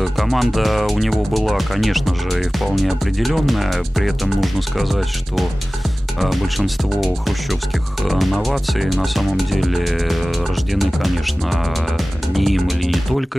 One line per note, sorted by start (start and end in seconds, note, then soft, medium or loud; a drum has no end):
0.07 0.15 G1 medium
0.07 cross-stick soft
0.07 shaker soft
0.18 kick loud
0.18 shaker medium
0.30 0.38 G1 medium
0.30 shaker soft
0.42 0.50 G1 loud
0.42 cross-stick soft
0.42 closed hi-hat loud
0.42 shaker medium
0.54 0.62 G1 medium
0.54 mid tom medium
0.54 shaker soft
0.65 kick loud
0.65 snare loud
0.65 shaker medium
0.77 0.85 G1 medium
0.77 cross-stick medium
0.77 shaker soft
0.89 0.97 G1 medium
0.89 closed hi-hat loud
0.89 shaker medium
1.01 1.09 G1 medium
1.01 shaker soft
1.12 kick loud
1.12 cross-stick medium
1.12 shaker medium
1.25 1.33 G1 medium
1.25 mid tom medium
1.25 shaker soft
1.36 1.45 G1 loud
1.36 closed hi-hat loud
1.36 shaker medium
1.48 1.56 A1 medium
1.48 cross-stick medium
1.48 shaker soft
1.60 kick loud
1.60 snare loud
1.60 shaker medium
1.72 1.80 G1 medium
1.72 shaker soft
1.83 1.92 G1 loud
1.83 cross-stick medium
1.83 closed hi-hat loud
1.83 shaker medium
1.96 2.04 G1 medium
1.96 mid tom medium
1.96 shaker soft
2.07 kick loud
2.07 shaker medium
2.19 2.27 G1 medium
2.19 cross-stick soft
2.19 shaker soft
2.31 2.39 G1 loud
2.31 closed hi-hat loud
2.31 shaker medium
2.43 2.51 G1 loud
2.43 shaker soft
2.54 kick loud
2.54 cross-stick medium
2.54 snare loud
2.54 shaker medium
2.66 2.74 G1 medium
2.66 mid tom medium
2.66 shaker soft
2.78 2.86 G1 loud
2.78 closed hi-hat loud
2.78 shaker medium
2.90 2.98 G1 medium
2.90 cross-stick medium
2.90 shaker soft
3.01 kick loud
3.01 shaker medium
3.14 3.22 F1 medium
3.14 shaker soft
3.25 3.34 F1 loud
3.25 cross-stick medium
3.25 closed hi-hat loud
3.25 shaker medium
3.37 3.45 G1 medium
3.37 mid tom medium
3.37 shaker soft
3.49 kick loud
3.49 snare loud
3.49 shaker medium
3.61 3.69 F1 medium
3.61 cross-stick medium
3.61 shaker soft
3.72 3.81 F1 loud
3.72 closed hi-hat loud
3.72 shaker medium
3.84 3.93 F1 medium
3.84 shaker soft
3.96 kick loud
3.96 cross-stick medium
3.96 shaker medium
4.08 4.16 F1 medium
4.08 mid tom medium
4.08 shaker soft
4.20 4.28 F1 loud
4.20 closed hi-hat loud
4.20 shaker medium
4.32 4.40 F1 loud
4.32 cross-stick medium
4.32 shaker soft
4.43 kick loud
4.43 snare loud
4.43 shaker medium
4.55 4.63 F1 medium
4.55 shaker soft
4.67 4.75 F1 loud
4.67 cross-stick medium
4.67 closed hi-hat loud
4.67 shaker medium
4.79 4.87 F1 medium
4.79 mid tom medium
4.79 shaker soft
4.90 kick loud
4.90 shaker medium
5.03 5.11 F1 medium
5.03 cross-stick medium
5.03 shaker soft
5.14 5.23 F1 loud
5.14 closed hi-hat loud
5.14 shaker medium
5.26 5.34 G1 medium
5.26 shaker soft
5.38 kick loud
5.38 cross-stick medium
5.38 snare loud
5.38 shaker medium
5.50 5.58 F1 medium
5.50 mid tom medium
5.50 shaker soft
5.61 5.70 F1 loud
5.61 closed hi-hat loud
5.61 shaker medium
5.73 5.82 F1 medium
5.73 cross-stick medium
5.73 shaker soft
5.85 kick loud
5.85 shaker medium
5.97 6.05 F1 medium
5.97 shaker soft
6.09 6.17 F1 loud
6.09 cross-stick medium
6.09 closed hi-hat loud
6.09 shaker medium
6.21 6.29 F1 medium
6.21 mid tom loud
6.21 shaker soft
6.32 kick loud
6.32 snare loud
6.32 shaker medium
6.44 6.52 F1 medium
6.44 cross-stick medium
6.44 shaker soft
6.56 6.64 F1 loud
6.56 closed hi-hat loud
6.56 shaker medium
6.68 6.76 F1 medium
6.68 shaker soft
6.79 kick loud
6.79 shaker medium
6.92 7.00 G1 medium
6.92 cross-stick medium
6.92 shaker soft
7.03 7.12 G1 loud
7.03 closed hi-hat loud
7.03 shaker medium
7.15 7.23 A1 medium
7.15 shaker soft
7.27 kick loud
7.27 cross-stick medium
7.27 snare loud
7.27 shaker medium
7.39 7.47 G1 medium
7.39 mid tom loud
7.39 shaker soft
7.50 7.59 G1 loud
7.50 closed hi-hat loud
7.50 shaker medium
7.62 7.71 G1 medium
7.62 cross-stick medium
7.62 shaker soft
7.74 kick loud
7.74 shaker medium
7.86 7.94 G1 medium
7.86 shaker soft
7.98 8.06 G1 loud
7.98 cross-stick medium
7.98 closed hi-hat loud
7.98 shaker medium
8.10 8.18 G1 medium
8.10 mid tom loud
8.10 shaker soft
8.21 kick loud
8.21 snare loud
8.21 shaker medium
8.33 8.41 G1 medium
8.33 cross-stick medium
8.33 shaker soft
8.45 8.53 G1 loud
8.45 closed hi-hat loud
8.45 shaker medium
8.57 8.65 G1 medium
8.57 shaker soft
8.68 kick loud
8.68 cross-stick medium
8.68 shaker medium
8.80 8.89 G1 medium
8.80 mid tom loud
8.80 shaker soft
8.92 9.01 G1 loud
8.92 closed hi-hat loud
8.92 shaker medium
9.04 9.12 A1 medium
9.04 cross-stick medium
9.04 shaker soft
9.16 kick loud
9.16 snare loud
9.16 shaker medium
9.28 9.36 G1 medium
9.28 shaker soft
9.39 9.48 G1 loud
9.39 cross-stick medium
9.39 closed hi-hat loud
9.39 shaker medium
9.51 9.59 G1 medium
9.51 mid tom medium
9.51 shaker soft
9.63 kick loud
9.63 shaker medium
9.75 9.83 G1 medium
9.75 cross-stick medium
9.75 shaker soft
9.87 9.95 G1 loud
9.87 closed hi-hat loud
9.87 shaker medium
9.99 10.07 G1 loud
9.99 shaker soft
10.10 kick loud
10.10 cross-stick medium
10.10 snare loud
10.10 shaker medium
10.22 10.30 G1 medium
10.22 mid tom loud
10.22 shaker soft
10.34 10.42 G1 loud
10.34 closed hi-hat loud
10.34 shaker medium
10.46 10.54 G1 medium
10.46 cross-stick medium
10.46 shaker soft
10.57 kick loud
10.57 shaker medium
10.70 10.78 D2 medium
10.70 shaker soft
10.81 10.90 D2 loud
10.81 cross-stick medium
10.81 closed hi-hat loud
10.81 shaker medium
10.93 11.01 D#2 medium
10.93 mid tom medium
10.93 shaker soft
11.05 kick loud
11.05 snare loud
11.05 shaker medium
11.17 11.25 D2 medium
11.17 cross-stick medium
11.17 shaker soft
11.28 11.37 D2 loud
11.28 closed hi-hat loud
11.28 shaker medium
11.40 11.48 D2 medium
11.40 shaker soft
11.52 kick loud
11.52 cross-stick medium
11.52 shaker medium
11.64 11.72 D2 medium
11.64 mid tom loud
11.64 shaker soft
11.75 11.84 D2 loud
11.75 closed hi-hat loud
11.75 shaker medium
11.88 11.96 D2 loud
11.88 cross-stick medium
11.88 shaker soft
11.99 kick loud
11.99 snare loud
11.99 shaker medium
12.11 12.19 D2 medium
12.11 shaker soft
12.23 12.31 D2 loud
12.23 cross-stick medium
12.23 closed hi-hat loud
12.23 shaker medium
12.35 12.43 D2 medium
12.35 mid tom loud
12.35 shaker soft
12.46 kick loud
12.46 shaker medium
12.59 12.67 D2 medium
12.59 cross-stick medium
12.59 shaker soft
12.70 12.79 D2 loud
12.70 closed hi-hat loud
12.70 shaker medium
12.82 12.90 D#2 medium
12.82 shaker soft
12.94 kick loud
12.94 cross-stick soft
12.94 snare loud
12.94 shaker medium
13.06 13.14 D2 medium
13.06 mid tom medium
13.06 shaker soft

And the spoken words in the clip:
Команда у него была, конечно же, и вполне определенная. При этом нужно сказать, что э, большинство хрущевских э, новаций на самом деле рождены, конечно, не им или не только